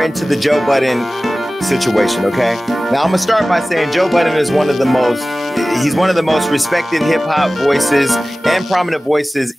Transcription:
0.15 0.44 A2 medium
0.15 high conga soft
0.15 low conga medium
0.15 long guiro medium
0.51 0.80 A2 medium
0.51 0.77 D4 medium
0.51 0.77 F4 medium
0.51 0.65 A4 medium
0.51 0.77 A4 medium
0.51 high conga medium
0.51 short guiro medium
0.64 0.76 F4 medium
0.69 short guiro medium
0.77 0.88 G4 medium
0.87 1.45 A#2 loud
0.87 1.01 A4 medium
0.87 high conga soft
0.87 long guiro medium
1.00 1.13 F4 medium
1.12 1.23 G4 medium
1.23 1.49 D4 medium
1.23 1.49 F4 medium
1.23 1.38 A4 medium
1.23 1.49 A#4 medium
1.23 high conga medium
1.23 short guiro medium
1.37 1.48 F4 medium
1.42 short guiro medium
1.48 1.62 G4 medium
1.59 1.89 F2 medium
1.59 2.65 F4 loud
1.59 high conga soft
1.59 low conga medium
1.59 long guiro medium
1.96 2.25 F2 medium
1.96 2.21 D4 medium
1.96 2.21 F4 medium
1.96 2.22 A#4 medium
1.96 high conga medium
1.96 short guiro medium
2.14 short guiro medium
2.31 2.68 A#2 loud
2.31 high conga soft
2.31 low conga medium
2.31 long guiro medium
2.68 2.93 D4 medium
2.68 2.93 F4 medium
2.68 2.94 A#4 medium
2.68 high conga loud
2.68 short guiro medium
2.85 short guiro medium
3.03 3.33 F2 medium
3.03 high conga soft
3.03 low conga medium
3.03 long guiro medium
3.40 3.69 F2 medium
3.40 3.65 D4 medium
3.40 3.66 F4 medium
3.40 3.66 A#4 medium
3.40 high conga medium
3.40 low conga medium
3.40 short guiro medium
3.57 short guiro medium
3.75 4.34 D3 loud
3.75 3.96 A4 loud
3.75 high conga soft
3.75 long guiro medium
3.95 4.47 F4 medium
4.12 4.38 D4 medium
4.12 4.38 F4 medium
4.12 4.38 A4 medium
4.12 high conga loud
4.12 short guiro medium
4.29 short guiro medium
4.47 4.77 A2 medium
4.47 4.87 G4 medium
4.47 high conga soft
4.47 low conga medium
4.47 long guiro medium
4.84 5.13 A2 medium
4.84 5.09 D4 medium
4.84 5.10 F4 medium
4.84 5.03 F4 medium
4.84 5.10 A4 medium
4.84 high conga medium
4.84 short guiro medium
5.02 5.55 D4 medium
5.02 short guiro medium
5.20 5.78 D3 loud
5.20 high conga soft
5.20 long guiro medium
5.56 5.82 D4 medium
5.56 5.82 F4 medium
5.56 5.92 F4 medium
5.56 5.82 A4 medium
5.56 high conga loud
5.56 short guiro medium
5.74 high conga medium
5.74 short guiro medium
5.92 6.21 A2 medium
5.92 high conga soft
5.92 low conga medium
5.92 long guiro medium
6.28 6.57 A2 loud
6.28 6.54 D4 medium
6.28 6.54 F4 medium
6.28 6.54 A4 loud
6.28 high conga medium
6.28 low conga medium
6.28 short guiro medium
6.47 short guiro medium
6.64 7.00 A#2 loud
6.64 high conga soft
6.64 long guiro medium
7.00 7.26 D4 medium
7.00 7.26 F4 medium
7.00 7.26 A#4 medium
7.00 7.38 D5 loud
7.00 high conga loud
7.00 short guiro medium
7.19 short guiro medium
7.36 7.66 F2 medium
7.36 7.54 C5 medium
7.36 high conga soft
7.36 low conga medium
7.36 long guiro medium
7.56 7.75 A#4 medium
7.73 8.02 F2 medium
7.73 7.98 D4 medium
7.73 7.98 F4 medium
7.73 7.98 A#4 medium
7.73 7.91 C5 medium
7.73 high conga medium
7.73 short guiro medium
7.91 8.08 A#4 medium
7.91 short guiro medium
8.08 8.22 A#2 loud
8.08 8.21 D4 medium
8.08 8.21 F4 medium
8.08 8.20 A#4 medium
8.08 8.18 A#4 medium
8.08 high conga medium
8.08 long guiro loud
8.44 8.58 A#2 loud
8.44 8.56 D4 medium
8.44 8.56 F4 medium
8.44 8.53 A#4 loud
8.44 8.56 A#4 medium
8.44 high conga loud
8.44 long guiro loud

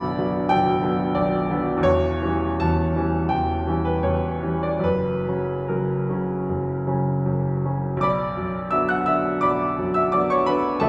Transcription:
0.00 0.50 B0 medium
0.00 0.50 B1 medium
0.00 0.17 D3 soft
0.00 0.18 F#3 soft
0.00 0.18 B3 soft
0.00 1.15 D5 medium
0.00 0.50 B5 medium
0.17 0.47 D3 soft
0.17 0.48 F#3 soft
0.17 0.48 B3 soft
0.49 0.83 B0 soft
0.49 0.83 B1 soft
0.49 1.16 G5 medium
0.83 1.13 D3 soft
0.83 1.13 F#3 soft
0.83 1.14 B3 soft
1.15 1.49 B0 soft
1.15 1.48 B1 soft
1.15 1.83 D5 medium
1.50 1.81 D3 soft
1.50 1.81 F#3 soft
1.50 1.82 B3 soft
1.77 2.18 E2 medium
1.83 2.21 E1 medium
1.83 2.60 C#5 medium
2.22 2.57 E3 soft
2.22 2.57 G3 soft
2.22 2.58 C#4 soft
2.60 2.95 E1 soft
2.60 2.95 E2 soft
2.60 3.30 A5 medium
2.96 3.27 E3 soft
2.96 3.27 G3 soft
2.96 3.27 C#4 soft
3.29 3.65 E1 soft
3.29 3.65 E2 soft
3.29 3.84 G5 medium
3.67 4.00 E3 soft
3.67 4.00 G3 soft
3.67 4.01 C#4 soft
3.85 4.03 B4 medium
4.03 4.41 E1 soft
4.03 4.41 E2 soft
4.03 4.62 C#5 medium
4.42 4.80 E3 soft
4.42 4.80 G3 soft
4.42 4.80 C#4 soft
4.63 4.84 D5 medium
4.80 5.23 F#2 soft
4.84 5.26 F#1 soft
4.84 5.69 B4 medium
5.28 5.65 C#3 soft
5.28 5.65 F#3 soft
5.28 5.65 C#4 soft
5.68 6.08 F#1 soft
5.68 6.08 F#2 soft
5.68 7.64 A#4 soft
6.09 6.44 C#3 soft
6.09 6.45 F#3 soft
6.09 6.45 C#4 soft
6.49 6.86 F#1 soft
6.49 6.86 F#2 soft
6.87 7.22 C#3 soft
6.87 7.22 F#3 soft
6.87 7.22 C#4 soft
7.26 7.63 F#1 soft
7.26 7.63 F#2 soft
7.65 7.98 C#3 soft
7.65 7.98 F#3 soft
7.65 7.99 C#4 soft
7.97 9.35 B1 soft
8.01 8.68 D5 medium
8.01 8.68 B5 medium
8.01 8.71 D6 medium
8.37 8.93 F#2 soft
8.71 9.03 D3 soft
8.71 9.03 F#3 soft
8.71 9.04 B3 soft
8.71 8.88 E5 medium
8.71 8.88 E6 medium
8.89 9.06 F#5 medium
8.89 9.06 F#6 medium
9.06 9.63 D3 soft
9.06 9.40 E5 medium
9.06 9.42 E6 medium
9.41 10.76 B1 soft
9.41 9.91 D5 medium
9.41 9.91 B5 soft
9.41 9.94 D6 medium
9.79 10.33 F#2 soft
9.94 10.11 E5 medium
9.94 10.11 E6 medium
10.12 10.43 D3 soft
10.12 10.44 F#3 soft
10.12 10.44 B3 soft
10.12 10.28 D5 medium
10.12 10.29 D6 medium
10.30 10.46 C#5 medium
10.30 10.46 C#6 medium
10.46 10.80 D3 soft
10.46 10.78 B4 medium
10.46 10.80 B5 medium
10.80 10.88 C#2 medium
10.80 10.88 A4 medium
10.80 10.88 E5 medium
10.80 10.88 A5 medium

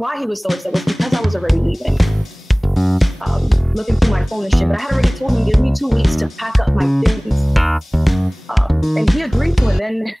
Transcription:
0.49 snare medium
0.74 snare medium
0.87 snare medium
1.00 snare medium
1.12 snare medium
1.24 mid tom medium
1.49 1.70 F#1 medium
1.49 kick loud
1.49 closed hi-hat medium
1.74 open hi-hat medium
1.88 1.98 F#1 medium
2.00 2.20 G#1 medium
2.00 kick loud
2.00 snare loud
2.00 closed hi-hat medium
2.25 open hi-hat medium
2.50 kick loud
2.50 closed hi-hat medium
2.63 2.73 F#1 medium
2.76 2.96 F#2 medium
2.76 open hi-hat medium
3.01 kick loud
3.01 snare loud
3.01 closed hi-hat medium
3.26 3.46 F1 medium
3.26 open hi-hat medium
3.51 3.72 E1 loud
3.51 kick medium
3.51 closed hi-hat medium
3.76 open hi-hat medium
3.89 4.00 E1 medium
4.02 4.22 F#1 medium
4.02 kick loud
4.02 snare loud
4.02 closed hi-hat medium
4.27 open hi-hat medium
4.52 4.73 E2 loud
4.52 kick loud
4.52 closed hi-hat medium
4.78 open hi-hat medium
4.91 5.01 B1 medium
4.91 snare soft
5.03 kick loud
5.03 snare loud
5.03 closed hi-hat medium
5.28 5.49 B1 medium
5.28 open hi-hat medium
5.54 5.74 C#2 loud
5.54 kick loud
5.54 closed hi-hat medium
5.79 open hi-hat medium
5.91 6.02 C#2 loud
6.05 6.25 D#2 medium
6.05 kick loud
6.05 snare loud
6.05 closed hi-hat medium
6.30 open hi-hat medium
6.55 kick loud
6.55 closed hi-hat medium
6.67 6.77 C#2 medium
6.80 7.00 C#3 medium
6.80 open hi-hat medium
7.05 kick medium
7.05 snare loud
7.05 closed hi-hat medium
7.31 7.56 C#2 medium
7.31 open hi-hat medium
7.56 7.76 D#2 medium
7.56 kick loud
7.56 closed hi-hat medium
7.81 open hi-hat medium
7.93 8.04 D#2 medium
8.07 8.27 F#2 medium
8.07 kick loud
8.07 snare loud
8.07 closed hi-hat medium
8.32 open hi-hat medium
8.57 kick loud
8.57 closed hi-hat medium
8.70 8.80 D#2 loud
8.82 9.02 D#3 medium
8.82 open hi-hat medium
9.07 kick loud
9.07 snare loud
9.07 closed hi-hat medium
9.33 9.53 F1 medium
9.33 open hi-hat medium
9.58 9.78 F#1 loud
9.58 kick loud
9.58 crash medium

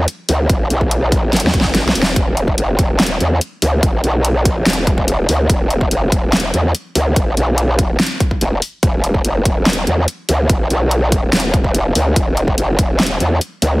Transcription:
0.08 closed hi-hat medium
0.29 0.48 D2 loud
0.29 open hi-hat loud
0.49 0.69 G1 loud
0.49 kick loud
0.49 closed hi-hat medium
0.70 1.13 B1 loud
0.70 closed hi-hat medium
0.81 kick medium
0.91 closed hi-hat medium
1.12 1.31 A#1 loud
1.12 kick loud
1.12 open hi-hat medium
1.33 1.42 G1 loud
1.33 snare medium
1.33 closed hi-hat soft
1.37 closed hi-hat medium
1.40 1.52 E2 loud
1.40 closed hi-hat medium
1.47 snare medium
1.54 1.84 G1 loud
1.54 kick loud
1.54 closed hi-hat medium
1.61 kick medium
1.61 snare medium
1.75 snare medium
1.75 closed hi-hat medium
1.85 1.94 B1 medium
1.85 snare loud
1.95 2.15 E1 loud
1.95 open hi-hat loud
2.02 snare loud
2.02 closed hi-hat soft
2.16 2.56 E1 loud
2.16 kick loud
2.16 closed hi-hat medium
2.37 closed hi-hat medium
2.48 kick medium
2.58 2.77 F#1 loud
2.58 closed hi-hat medium
2.79 3.19 E1 medium
2.79 kick loud
2.79 closed hi-hat medium
3.00 snare loud
3.00 closed hi-hat medium
3.03 closed hi-hat medium
3.07 closed hi-hat medium
3.20 3.40 E2 loud
3.20 closed hi-hat medium
3.41 closed hi-hat medium
3.62 3.81 D2 loud
3.62 open hi-hat loud
3.83 4.02 G1 loud
3.83 kick loud
3.83 closed hi-hat medium
4.04 4.47 B1 loud
4.04 closed hi-hat medium
4.25 closed hi-hat medium
4.45 4.65 A#1 loud
4.45 kick loud
4.45 closed hi-hat medium
4.66 5.27 E1 loud
4.66 snare loud
4.66 closed hi-hat medium
4.70 closed hi-hat medium
4.73 closed hi-hat medium
4.87 kick loud
4.87 closed hi-hat medium
4.98 kick medium
5.08 closed hi-hat medium
5.29 5.48 D2 loud
5.29 open hi-hat medium
5.50 5.90 E1 loud
5.50 kick loud
5.50 closed hi-hat medium
5.70 closed hi-hat medium
5.81 kick medium
5.91 6.10 F#1 loud
5.91 closed hi-hat medium
6.12 6.52 E1 loud
6.12 kick loud
6.12 closed hi-hat medium
6.33 snare loud
6.33 closed hi-hat soft
6.37 closed hi-hat medium
6.40 closed hi-hat medium
6.54 6.73 E2 loud
6.54 closed hi-hat medium
6.75 closed hi-hat medium
6.95 7.15 D2 loud
6.95 open hi-hat medium
7.16 7.35 G1 loud
7.16 kick loud
7.16 closed hi-hat medium
7.37 7.98 B1 loud
7.37 closed hi-hat medium
7.58 closed hi-hat medium
7.79 kick loud
7.79 closed hi-hat medium
8.00 snare loud
8.00 closed hi-hat soft
8.03 closed hi-hat medium
8.07 closed hi-hat medium
8.20 kick loud
8.20 closed hi-hat medium
8.31 kick medium
8.41 8.60 E1 loud
8.41 closed hi-hat medium
8.62 open hi-hat medium
8.83 9.23 E1 loud
8.83 kick loud
8.83 closed hi-hat medium
9.04 closed hi-hat medium
9.14 kick medium
9.25 9.44 F#1 medium
9.25 closed hi-hat medium
9.45 9.85 E1 medium
9.45 kick loud
9.45 closed hi-hat medium
9.66 snare loud
9.66 closed hi-hat soft
9.70 closed hi-hat medium
9.73 closed hi-hat medium
9.87 10.06 E2 loud
9.87 closed hi-hat soft
10.08 closed hi-hat medium
10.29 10.48 D2 loud
10.29 open hi-hat medium
10.50 10.69 G1 loud
10.50 kick loud
10.50 closed hi-hat medium
10.70 11.31 B1 loud
10.70 closed hi-hat medium
10.91 closed hi-hat medium
11.12 kick loud
11.12 closed hi-hat medium
11.33 11.94 E1 loud
11.33 snare loud
11.33 closed hi-hat soft
11.36 closed hi-hat medium
11.40 closed hi-hat medium
11.54 kick loud
11.54 closed hi-hat soft
11.64 kick medium
11.75 closed hi-hat medium
11.95 12.15 D2 loud
11.95 open hi-hat medium
12.16 12.56 E1 medium
12.16 kick loud
12.16 closed hi-hat medium
12.37 closed hi-hat medium
12.48 kick medium
12.58 12.77 F#1 loud
12.58 closed hi-hat medium
12.79 13.19 E1 loud
12.79 kick loud
12.79 closed hi-hat medium
13.00 snare loud
13.00 closed hi-hat soft
13.03 closed hi-hat medium
13.07 closed hi-hat medium
13.20 13.40 E2 loud
13.20 closed hi-hat medium
13.41 closed hi-hat medium
13.62 13.80 D2 loud
13.62 open hi-hat loud

